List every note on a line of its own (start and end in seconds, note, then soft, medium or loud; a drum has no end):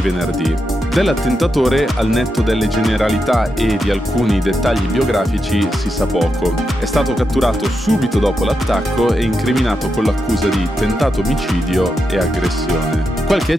0.00 2.33 G3 medium
0.00 0.42 A#3 medium
0.00 2.33 D4 medium
0.00 2.33 F4 medium
0.00 0.42 G4 medium
0.00 2.33 A#4 medium
0.00 0.42 F5 loud
0.10 closed hi-hat soft
0.21 0.36 G1 medium
0.21 0.24 A#3 medium
0.21 open hi-hat loud
0.34 0.36 D4 medium
0.34 closed hi-hat soft
0.45 0.79 A#3 medium
0.45 0.79 G4 medium
0.45 0.79 F5 loud
0.45 kick loud
0.45 closed hi-hat medium
0.58 0.60 A#3 medium
0.58 closed hi-hat soft
0.69 0.84 G1 loud
0.69 0.72 D4 medium
0.69 open hi-hat loud
0.82 1.14 A#3 medium
0.82 1.14 G4 medium
0.82 1.14 F5 loud
0.82 kick medium
0.82 closed hi-hat soft
0.93 0.96 A#3 medium
0.93 kick loud
0.93 clap loud
0.93 closed hi-hat medium
1.06 1.08 D4 medium
1.06 closed hi-hat soft
1.17 1.32 G1 medium
1.17 2.34 A#3 medium
1.17 2.34 G4 medium
1.17 2.34 F5 loud
1.17 open hi-hat loud
1.30 1.32 A#3 medium
1.30 open hi-hat medium
1.41 1.44 D4 medium
1.41 kick loud
1.41 closed hi-hat medium
1.54 1.61 G1 loud
1.54 closed hi-hat soft
1.65 1.80 G1 loud
1.65 1.68 A#3 medium
1.65 open hi-hat loud
1.78 1.80 D4 medium
1.78 clap soft
1.78 closed hi-hat soft
1.89 kick loud
1.89 clap loud
1.89 closed hi-hat medium
2.02 2.04 A#3 medium
2.02 closed hi-hat soft
2.13 2.28 G1 medium
2.13 2.16 D4 medium
2.13 open hi-hat loud
2.26 closed hi-hat soft
2.37 6.17 F3 medium
2.37 2.40 A#3 medium
2.37 10.01 C4 medium
2.37 2.71 D#4 medium
2.37 6.17 D#4 medium
2.37 2.71 G#4 medium
2.37 6.17 G#4 medium
2.37 2.71 F5 medium
2.37 kick loud
2.37 closed hi-hat medium
2.50 2.52 D#4 medium
2.50 closed hi-hat soft
2.61 2.76 F1 loud
2.61 open hi-hat loud
2.74 2.77 A#3 medium
2.74 3.06 D#4 medium
2.74 3.06 G#4 medium
2.74 3.06 F5 loud
2.74 closed hi-hat soft
2.85 2.88 D#4 medium
2.85 kick loud
2.85 clap loud
2.85 closed hi-hat medium
2.98 closed hi-hat soft
3.09 3.24 F1 medium
3.09 3.12 A#3 medium
3.09 4.26 D#4 medium
3.09 4.26 G#4 medium
3.09 4.26 F5 loud
3.09 open hi-hat loud
3.22 3.25 D#4 medium
3.22 closed hi-hat soft
3.33 kick loud
3.33 closed hi-hat medium
3.46 3.53 F1 loud
3.46 3.48 A#3 medium
3.46 closed hi-hat soft
3.57 3.72 F1 loud
3.57 3.60 D#4 medium
3.57 open hi-hat loud
3.70 clap soft
3.70 closed hi-hat soft
3.81 3.84 A#3 medium
3.81 kick loud
3.81 clap loud
3.81 closed hi-hat medium
3.94 3.96 D#4 medium
3.94 closed hi-hat soft
4.05 4.20 F1 medium
4.05 open hi-hat loud
4.18 4.20 A#3 medium
4.18 closed hi-hat soft
4.29 4.32 D#4 medium
4.29 4.63 D#4 medium
4.29 4.63 G#4 medium
4.29 4.63 F5 medium
4.29 kick loud
4.29 closed hi-hat medium
4.42 closed hi-hat soft
4.53 4.68 F1 loud
4.53 4.56 A#3 medium
4.53 open hi-hat loud
4.66 4.68 D#4 medium
4.66 4.98 D#4 medium
4.66 4.98 G#4 medium
4.66 4.98 F5 loud
4.66 kick medium
4.66 closed hi-hat soft
4.77 kick loud
4.77 clap loud
4.77 closed hi-hat medium
4.90 4.92 A#3 medium
4.90 closed hi-hat soft
5.01 5.16 F1 medium
5.01 5.04 D#4 medium
5.01 6.18 D#4 medium
5.01 6.18 G#4 medium
5.01 6.18 F5 loud
5.01 open hi-hat loud
5.14 open hi-hat medium
5.25 5.28 A#3 medium
5.25 kick loud
5.25 closed hi-hat medium
5.38 5.45 F1 loud
5.38 5.40 D#4 medium
5.38 closed hi-hat soft
5.49 5.64 F2 medium
5.49 5.54 D#4 medium
5.49 open hi-hat loud
5.62 5.69 D#4 medium
5.62 clap soft
5.62 closed hi-hat soft
5.73 5.78 G4 medium
5.73 kick loud
5.73 clap loud
5.73 closed hi-hat medium
5.86 closed hi-hat soft
5.97 6.12 F1 medium
5.97 6.02 D#4 medium
5.97 open hi-hat loud
6.10 6.17 D#4 medium
6.10 closed hi-hat soft
6.21 10.01 G#3 medium
6.21 6.24 A#3 medium
6.21 6.55 C4 medium
6.21 6.55 G#4 medium
6.21 6.55 G5 loud
6.21 13.53 G5 medium
6.21 kick loud
6.21 closed hi-hat medium
6.34 closed hi-hat soft
6.45 6.60 G#1 loud
6.45 6.48 D#4 medium
6.45 open hi-hat loud
6.58 6.61 A#3 medium
6.58 6.90 C4 medium
6.58 6.90 G#4 medium
6.58 6.90 G5 loud
6.58 closed hi-hat soft
6.69 kick loud
6.69 clap loud
6.69 closed hi-hat medium
6.82 6.85 D#4 medium
6.82 closed hi-hat soft
6.93 7.08 G#1 medium
6.93 6.96 A#3 medium
6.93 8.10 C4 medium
6.93 8.10 G#4 medium
6.93 8.10 G5 loud
6.93 open hi-hat loud
7.06 closed hi-hat soft
7.17 7.20 D#4 medium
7.17 kick loud
7.17 closed hi-hat medium
7.30 7.37 G#1 loud
7.30 7.32 A#3 medium
7.30 closed hi-hat soft
7.41 7.56 G#1 loud
7.41 open hi-hat loud
7.54 7.57 D#4 medium
7.54 clap soft
7.54 closed hi-hat soft
7.65 7.68 A#3 medium
7.65 kick loud
7.65 clap loud
7.65 closed hi-hat medium
7.78 closed hi-hat soft
7.89 8.04 G#1 medium
7.89 7.92 D#4 medium
7.89 open hi-hat loud
8.02 8.05 A#3 medium
8.02 closed hi-hat soft
8.13 8.47 C4 medium
8.13 8.47 G#4 medium
8.13 8.47 G5 loud
8.13 kick loud
8.13 closed hi-hat medium
8.26 8.29 D#4 medium
8.26 closed hi-hat soft
8.37 8.52 G#1 loud
8.37 8.40 A#3 medium
8.37 open hi-hat loud
8.50 8.82 C4 medium
8.50 8.82 G#4 medium
8.50 8.82 G5 loud
8.50 kick medium
8.50 closed hi-hat soft
8.61 8.64 D#4 medium
8.61 kick loud
8.61 clap loud
8.61 closed hi-hat medium
8.74 8.77 A#3 medium
8.74 closed hi-hat soft
8.85 9.00 G#1 medium
8.85 10.02 C4 medium
8.85 10.02 G#4 medium
8.85 10.02 G5 loud
8.85 open hi-hat loud
8.98 9.01 D#4 medium
8.98 open hi-hat medium
9.09 9.12 A#3 medium
9.09 kick loud
9.09 closed hi-hat medium
9.22 9.29 G#1 loud
9.22 closed hi-hat soft
9.33 9.48 G#1 loud
9.33 9.36 D#4 medium
9.33 open hi-hat loud
9.46 9.48 A#3 medium
9.46 clap soft
9.46 closed hi-hat soft
9.57 kick loud
9.57 clap loud
9.57 closed hi-hat medium
9.70 9.73 D#4 medium
9.70 closed hi-hat soft
9.81 9.96 G#1 medium
9.81 9.84 A#3 medium
9.81 open hi-hat loud
9.94 closed hi-hat soft
10.05 13.53 D#3 medium
10.05 13.53 A#3 medium
10.05 10.08 D#4 medium
10.05 10.39 D#4 medium
10.05 13.53 F4 medium
10.05 10.39 G4 medium
10.05 10.39 F5 medium
10.05 kick loud
10.05 closed hi-hat medium
10.18 10.21 A#3 medium
10.18 closed hi-hat soft
10.29 10.44 D#1 loud
10.29 open hi-hat loud
10.42 10.44 D#4 medium
10.42 10.74 D#4 medium
10.42 10.74 G4 medium
10.42 10.74 F5 loud
10.42 closed hi-hat soft
10.53 10.56 A#3 medium
10.53 kick loud
10.53 clap loud
10.53 closed hi-hat medium
10.66 closed hi-hat soft
10.77 10.92 D#1 medium
10.77 10.80 D#4 medium
10.77 11.94 D#4 medium
10.77 11.94 G4 medium
10.77 11.94 F5 loud
10.77 open hi-hat loud
10.90 10.92 A#3 medium
10.90 closed hi-hat soft
11.01 kick loud
11.01 closed hi-hat medium
11.14 11.21 D#1 loud
11.14 11.16 D#4 medium
11.14 closed hi-hat soft
11.25 11.40 D#1 loud
11.25 11.28 A#3 medium
11.25 open hi-hat loud
11.37 clap soft
11.37 closed hi-hat soft
11.49 11.52 D#4 medium
11.49 kick loud
11.49 clap loud
11.49 closed hi-hat medium
11.62 11.64 A#3 medium
11.62 closed hi-hat soft
11.73 11.88 D#1 medium
11.73 open hi-hat loud
11.86 11.88 D#4 medium
11.86 closed hi-hat soft
11.97 12.00 A#3 medium
11.97 12.31 D#4 medium
11.97 12.31 G4 medium
11.97 12.31 F5 medium
11.97 kick loud
11.97 closed hi-hat medium
12.10 closed hi-hat soft
12.21 12.36 D#1 loud
12.21 12.24 D#4 medium
12.21 open hi-hat loud
12.34 12.36 A#3 medium
12.34 12.66 D#4 medium
12.34 12.66 G4 medium
12.34 12.66 F5 loud
12.34 kick medium
12.34 closed hi-hat soft
12.45 kick loud
12.45 clap loud
12.45 closed hi-hat medium
12.58 12.60 D#4 medium
12.58 closed hi-hat soft
12.69 12.84 D#1 medium
12.69 12.72 A#3 medium
12.69 13.53 D#4 medium
12.69 13.53 G4 medium
12.69 13.53 F5 loud
12.69 open hi-hat loud
12.82 open hi-hat medium
12.93 12.96 D#4 medium
12.93 kick loud
12.93 closed hi-hat medium
13.06 13.13 D#1 loud
13.06 13.08 A#3 medium
13.06 closed hi-hat soft
13.17 13.32 D#1 medium
13.17 13.22 D#5 medium
13.17 open hi-hat loud
13.30 13.34 D#5 loud
13.30 clap soft
13.30 closed hi-hat soft
13.41 kick loud
13.41 snare medium
13.41 clap loud
13.41 closed hi-hat medium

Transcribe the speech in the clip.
venerdì. Dell'attentatore, al netto delle generalità e di alcuni dettagli biografici, si sa poco. È stato catturato subito dopo l'attacco e incriminato con l'accusa di tentato omicidio e aggressione. Quel che è